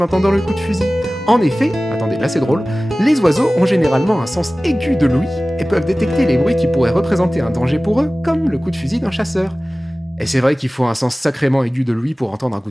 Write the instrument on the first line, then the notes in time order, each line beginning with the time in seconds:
steel-string acoustic guitar
0.08 E2
0.13 G#4
0.38 G#4
0.48 A4
0.81 B4
1.03 F#2 B4
1.27 G#2
1.51 A2 A4
1.74 E4
2.20 C#4
2.43 G#2
2.66 A2
2.89 B2 G#4
3.26 A4
3.35 B2 B4
3.60 B3
3.84 A4
4.07 G#4
4.32 E2
4.57 B3
4.83 E4
5.10 B3
5.37 E4
5.65 E3
5.91 E2
5.97 E3
6.02 B3
6.07 E4
6.13 B4